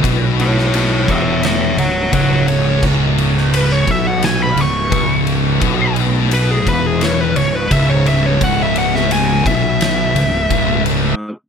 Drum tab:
CC |----------------|x---------------|----------------|----------------|
RD |x-x-x-x-x-x-x-x-|--x-x-x-x-x-x-x-|x-x-x-x-x-x-x-x-|x-x-x-x-x-x-x-x-|
SD |---o----o-------|---o----o-------|--------o-------|---o----o-------|
BD |o-----o-----o---|o-----o-----o---|o-----o-----o---|o-----o-----o---|